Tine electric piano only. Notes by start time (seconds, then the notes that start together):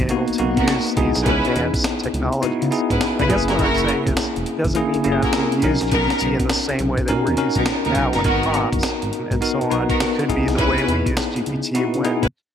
Already playing: A#3 B3 D#4 F#4
0.09 A#3 B3 D#4 F#4
0.39 A#3 B3 D#4 F#4
0.97 B3 D#4 E4 G#4
2.42 B3 D#4 E4 F#4
2.71 B3 D#4 E4 G#4
3.29 A#3 C#4 E4 G#4
4.75 A#3 C#4 E4 G#4
5.04 A#3 C#4 E4 G4
5.12 G#4
5.63 C#4 D#4 F#4 A#4
7.08 C#4 D#4 F#4 A#4
7.37 C#4 D#4 F#4 A#4
8.24 B3 D#4 F#4 A#4
9.41 B3 D#4 F#4 A#4
9.70 B3 D#4 F#4 B4
10.28 B3 D#4 E4 G#4
11.74 B3 D#4 E4 F#4
12.04 B3 D#4 E4 G#4